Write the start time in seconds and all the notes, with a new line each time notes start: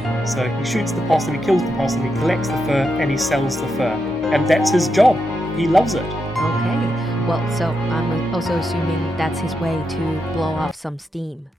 Already playing: G#3
0.02 A#1 A#2 A#3 C#4 F5
0.07 G#4
0.21 G#3 A#3 A#4
0.38 A#3 C#4
0.43 G#4
0.55 G#3 A#3
0.60 A#4
0.75 F3 A#3 C#4 G#4
0.92 G#3 A#3 A#4
1.10 G#3 A#3 C#4 G#4
1.28 G#3 A#3 A#4
1.44 F3 A#3 C#4 G#4
1.63 G#3 A#3 A#4
1.79 A#3 C#4 G#4
1.96 G#3 A#3 A#4
2.14 A#2 G3 A#3 D#4 G4
2.33 G3 C#4 A#4
2.50 A#3 D#4 G4 G5
2.67 G3 C#4 A#4
2.85 A#3 D#4 G4 F5
3.02 G3 C#4 A#4
3.20 G3 A#3 D#4 G4 C#5
3.36 G3 C#4 A#4
3.53 A#3 D#4 G4
3.71 G3 C#4 A#4
3.88 A#3 D#4 G4
4.05 G3 C#4 A#4
4.23 G#1 G#2 F#3 D#4 G#4 C5
4.39 G#3 C4 F#4
4.58 F#3 D#4 G#4
4.74 G#3 C4 F#4
4.92 D#3 F#3 D#4 G#4
5.10 G#3 C4 F#4
5.28 F#3 G#3 D#4 G#4
5.45 G#3 C4 F#4
5.63 D#3 F#3 D#4 G#4
5.81 G#3 C4 F#4
5.99 F#3 D#4 G#4
6.18 G#3 C4 F#4
6.36 A#1 A#2 A#3 C#4 F4 G#4 C6
6.54 G#3 A#3 F4
6.71 A#3 C#4 G#4
6.88 G#3 A#3 F4
7.05 F3 A#3 C#4 G#4
7.22 G#3 A#3 F4
7.40 G#3 A#3 C#4 G#4
7.57 G#3 A#3 F4
7.75 F3 A#3 C#4 G#4
7.92 G#3 A#3 F4
8.10 A#3 C#4 G#4
8.27 G#3 A#3 F4
8.45 F#1 F#2 F3 C#4 F#4 A#5
8.63 F#3 A#3 F4
8.80 F3 C#4 F#4
8.97 F#3 A#3 F4
9.15 C#3 F3 C#4 F#4
9.33 F#3 A#3 F4
9.51 F3 F#3 C#4 F#4
9.68 F#3 A#3 F4
9.86 C#3 F3 C#4 F#4
10.02 F#3 A#3 F4
10.21 F3 C#4 F#4
10.38 F#3 A#3 F4
10.55 F1 F2 F3 C#4 G#4 C#5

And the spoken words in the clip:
So he shoots the possum, he kills the possum, he collects the fur, and he sells the fur. And that's his job. He loves it. Okay. Well, so I'm also assuming that's his way to blow off some steam.